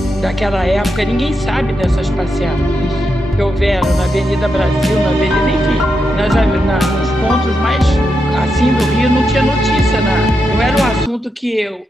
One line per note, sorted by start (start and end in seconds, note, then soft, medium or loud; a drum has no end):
0.00 0.81 G1 medium
0.00 3.78 B2 medium
0.00 3.78 D3 medium
0.00 0.51 G3 soft
0.00 3.79 G3 medium
0.00 0.51 B3 soft
0.00 0.52 D4 soft
0.00 3.79 D4 medium
0.00 1.82 G4 medium
0.61 floor tom medium
0.84 1.80 G1 medium
0.84 snare medium
1.84 3.28 G1 medium
1.84 3.81 F4 medium
1.84 kick medium
1.84 floor tom medium
2.58 floor tom medium
2.83 high tom medium
3.08 mid tom medium
3.32 3.79 G1 medium
3.32 mid tom medium
3.58 floor tom medium
3.82 4.54 C2 loud
3.82 7.77 C3 medium
3.82 7.77 D#3 medium
3.82 7.77 G3 medium
3.82 4.49 G3 medium
3.82 4.50 C4 soft
3.82 5.80 D#4 medium
3.82 6.78 D#4 medium
3.82 4.50 D#4 medium
3.82 6.78 D#5 loud
3.82 5.29 D#5 medium
3.82 5.37 C6 medium
3.82 kick loud
3.82 floor tom loud
3.82 crash loud
4.57 5.28 C2 medium
4.57 floor tom medium
4.84 snare loud
5.31 6.28 G1 medium
5.31 5.79 B5 medium
5.31 5.78 G6 loud
5.80 9.76 C4 medium
5.80 6.29 C6 medium
5.80 6.29 F6 loud
5.80 floor tom medium
6.30 6.78 G1 medium
6.30 6.78 G3 medium
6.30 6.78 C4 soft
6.30 6.78 D#4 medium
6.30 6.79 G#5 medium
6.30 6.77 F6 loud
6.30 kick medium
6.57 floor tom medium
6.80 7.28 C2 medium
6.80 7.79 G4 medium
6.80 7.79 G5 medium
6.80 6.95 G5 medium
6.80 6.91 D#6 medium
6.80 snare loud
7.30 7.77 D#2 medium
7.30 10.26 G5 medium
7.30 10.24 D6 loud
7.81 8.52 D2 loud
7.81 11.06 A2 medium
7.81 11.06 D3 medium
7.81 11.06 F#3 medium
7.81 8.48 F#3 medium
7.81 8.48 A3 medium
7.81 8.48 D4 medium
7.81 11.06 A4 medium
7.81 11.06 A5 loud
7.81 kick loud
7.81 floor tom loud
8.55 9.26 D2 medium
8.55 floor tom medium
8.81 snare loud
9.29 10.25 A1 medium
9.78 11.06 E4 medium
9.78 kick medium
9.78 floor tom medium
10.28 11.06 A1 medium
10.28 kick medium
10.53 floor tom medium
10.78 snare loud